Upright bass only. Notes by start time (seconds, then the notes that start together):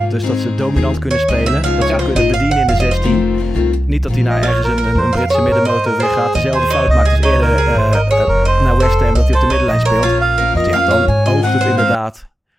Already playing: G#2
0.76 D#2
1.28 C#2
2.15 G#1
2.68 F1
3.56 C2
4.08 A#1
4.95 F2
5.47 G#2
6.35 D#2
6.87 C#2
7.75 G#1
8.27 F1
9.15 C2
9.50 C2
9.68 A#1
10.55 F2
11.08 G#2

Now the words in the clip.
Dus dat ze dominant kunnen spelen. Dat ze Ja. hem kunnen bedienen in de 16. Niet dat hij naar ergens een, een, een Britse middenmotor weer gaat. Dezelfde fout maakt als eerder eh, naar West Ham dat hij op de middenlijn speelt. Want ja, dan oogt het inderdaad